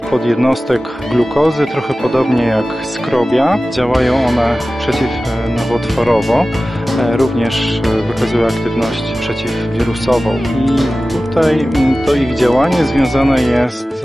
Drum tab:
CC |------|------|x-----|------|
HH |------|------|-xxxxx|xxxxxx|
SD |------|------|---o--|---o--|
BD |------|------|o-----|o-o---|

CC |------|------|------|
HH |xxxxxx|xxxxxx|xxxxxx|
SD |---o--|---o--|---o--|
BD |o-----|o-o---|o-----|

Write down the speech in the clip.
podjednostek glukozy, trochę podobnie jak skrobia. Działają one przeciwnowotworowo, e, również e, wykazują aktywność przeciwwirusową. I tutaj to ich działanie związane jest